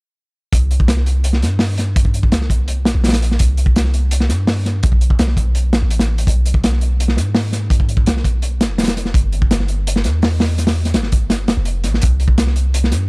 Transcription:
0.53 C2, kick, closed hi-hat
0.71 closed hi-hat
0.80 kick
0.88 snare, closed hi-hat
0.97 snare
1.06 closed hi-hat
1.24 closed hi-hat
1.33 snare
1.42 G2, snare, closed hi-hat
1.59 snare, open hi-hat
1.78 snare, closed hi-hat
1.96 kick, closed hi-hat
2.05 kick
2.14 closed hi-hat
2.23 kick
2.32 C2, snare, closed hi-hat
2.41 snare
2.50 kick, closed hi-hat
2.68 closed hi-hat
2.85 A#1, snare, closed hi-hat
2.95 A#1
3.04 snare, closed hi-hat
3.08 snare, closed hi-hat
3.13 snare, closed hi-hat
3.22 snare, closed hi-hat
3.31 snare
3.39 C2, kick, closed hi-hat
3.57 closed hi-hat
3.66 kick
3.76 snare, closed hi-hat
3.84 snare
3.94 closed hi-hat
4.11 closed hi-hat
4.20 snare
4.29 G2, snare, closed hi-hat
4.47 snare, open hi-hat
4.65 snare, closed hi-hat
4.83 B1, kick, closed hi-hat
4.92 kick
5.01 closed hi-hat
5.10 kick
5.19 B1, snare, closed hi-hat
5.28 snare
5.37 kick, closed hi-hat
5.55 closed hi-hat
5.73 A1, snare, closed hi-hat
5.82 A1
5.90 closed hi-hat
5.99 snare, closed hi-hat
6.18 closed hi-hat
6.27 B1, kick, closed hi-hat
6.46 closed hi-hat
6.54 kick
6.64 snare, closed hi-hat
6.72 snare
6.81 closed hi-hat
7.00 closed hi-hat
7.08 snare
7.17 G#2, snare, closed hi-hat
7.35 snare, open hi-hat
7.52 snare, closed hi-hat
7.70 kick, closed hi-hat
7.80 kick
7.89 closed hi-hat
7.97 kick
8.06 B1, snare, closed hi-hat
8.17 snare
8.24 kick, closed hi-hat
8.42 closed hi-hat
8.61 G1, snare, closed hi-hat
8.70 F1
8.78 snare, closed hi-hat
8.83 snare, closed hi-hat
8.87 snare, closed hi-hat
8.97 snare, closed hi-hat
9.05 snare
9.14 G1, kick, closed hi-hat
9.32 closed hi-hat
9.42 kick
9.51 snare, closed hi-hat
9.60 snare
9.68 closed hi-hat
9.87 closed hi-hat
9.96 snare
10.04 E2, snare, closed hi-hat
10.22 snare, open hi-hat
10.40 snare, open hi-hat
10.58 snare, closed hi-hat
10.67 snare, open hi-hat
10.85 snare, closed hi-hat
10.94 G1, snare, closed hi-hat
11.03 snare
11.12 kick, closed hi-hat
11.30 snare, closed hi-hat
11.48 F1, snare, closed hi-hat
11.57 F1
11.65 closed hi-hat
11.84 A1, snare, closed hi-hat
11.94 snare
12.02 C2, kick, closed hi-hat
12.20 closed hi-hat
12.28 kick
12.38 snare, closed hi-hat
12.47 snare
12.56 closed hi-hat
12.74 closed hi-hat
12.84 snare
12.92 G2, snare, closed hi-hat

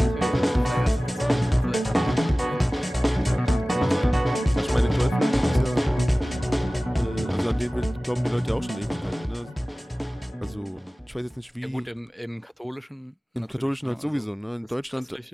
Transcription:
Already playing: D3 F#3 B3 G#4
0.00 A3, kick
0.21 B3 D4 F#4 B4, closed hi-hat, high conga
0.33 F#2 B2, snare, low conga
0.43 snare, closed hi-hat
0.55 B2, kick, low conga
0.65 B2 B3 D4 F#4, closed hi-hat
0.77 B1
0.86 A3, kick, closed hi-hat
0.98 B2
1.08 closed hi-hat, high conga
1.20 B1 B2 D5, closed hi-hat
1.30 A2, snare, closed hi-hat
1.42 B2, closed hi-hat, high conga
1.52 B1 B2, kick, closed hi-hat
1.64 B2 F#3
1.74 A3, closed hi-hat
1.85 A1 B2, closed hi-hat
1.95 E2 A2 B3 D4 F#4, snare, closed hi-hat, high conga
2.07 B1 B2, snare, low conga
2.17 E3, snare, closed hi-hat
2.29 kick, low conga
2.39 B3 D4 F#4 B4, closed hi-hat
2.51 D3 B4
2.60 B1 C#5, kick, closed hi-hat
2.72 snare
2.83 closed hi-hat, high conga
2.94 B1, closed hi-hat
3.04 snare, closed hi-hat
3.16 high conga
3.25 B1 B2, closed hi-hat
3.38 B2
3.48 B2 A3, kick, closed hi-hat
3.69 B3 D4 F#4 B4, closed hi-hat, high conga
3.81 F#2 B2, snare, low conga
3.91 snare, closed hi-hat
4.03 B2, kick, low conga
4.13 B2 B3 D4 F#4, kick, closed hi-hat
4.25 B1, snare
4.35 A3, closed hi-hat
4.46 B2, kick, closed hi-hat
4.56 snare, high conga
4.68 B1 B2 A4, closed hi-hat
4.78 A2, kick, closed hi-hat
4.90 B2, snare, high conga
5.00 B1 B2, closed hi-hat
5.12 B2 F#3
5.21 A3, snare, closed hi-hat
5.33 A1 B2, snare, closed hi-hat
5.43 E2 B2, snare, closed hi-hat, high conga
5.55 B1 B2, kick, low conga
5.65 B2, closed hi-hat
5.76 A2, snare, closed hi-hat, low conga
5.86 B1, kick
5.98 B2, closed hi-hat
6.08 B1 D3 F#3 B3 F#4, kick, closed hi-hat, impact
6.21 snare
6.31 closed hi-hat
6.42 B1, closed hi-hat
6.52 snare, closed hi-hat
6.63 high conga
6.74 B1 B2, closed hi-hat
6.86 B2
6.95 B2 A3, kick, closed hi-hat
7.17 closed hi-hat, high conga, low conga
7.29 F#2 B2, snare
7.39 snare, closed hi-hat
7.51 B2, kick
7.60 B2, closed hi-hat
7.73 B1
7.82 A3, kick, closed hi-hat
7.94 B2
8.04 closed hi-hat
8.15 B1 B2, closed hi-hat
8.25 A2, snare, closed hi-hat
8.37 B2, closed hi-hat, high conga
8.48 B1 B2, kick, closed hi-hat
8.59 B2 F#3
8.69 A3, closed hi-hat
8.81 A1 B2, closed hi-hat
8.90 E2 A2, snare, closed hi-hat, high conga, low conga
9.02 B1 B2, snare
9.12 E3, snare, closed hi-hat
9.25 kick
9.35 closed hi-hat
9.47 D3
9.56 B1 G#4, kick, closed hi-hat
9.68 snare
9.78 closed hi-hat
9.90 B1, closed hi-hat
10.00 snare, closed hi-hat
10.22 B1 B2, closed hi-hat
10.34 B2
10.43 B2 A3, kick, closed hi-hat
10.65 closed hi-hat
10.77 F#2 B2, snare
10.87 snare, closed hi-hat
10.99 B2, kick
11.08 B2, closed hi-hat
11.20 B1
11.30 A3, kick, closed hi-hat
11.42 B2
11.52 closed hi-hat
11.64 B1 B2, closed hi-hat
11.74 A2, snare, closed hi-hat
11.86 closed hi-hat
11.95 B1 B2, kick, closed hi-hat
12.07 B2 F#3
12.17 A3, closed hi-hat
12.29 A1 B2, closed hi-hat
12.39 E2 D3, snare, closed hi-hat
12.51 B1 E3, snare
12.61 D3, closed hi-hat
12.72 kick
12.82 B1 F#3, closed hi-hat
12.94 A3

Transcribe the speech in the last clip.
Achso, ja gut, vielleicht hat sich das auch über die Zeit lang äh, geändert. Ja, kann, kann sein. Ach, ich meine, den Teufel, den gibt's ja. Äh, also an den wird, glauben die Leute ja auch schon Ewigkeiten, ne? Also, ich weiß jetzt nicht, wie. Ja gut, im, im katholischen. Im katholischen ne, halt sowieso, ne? In Deutschland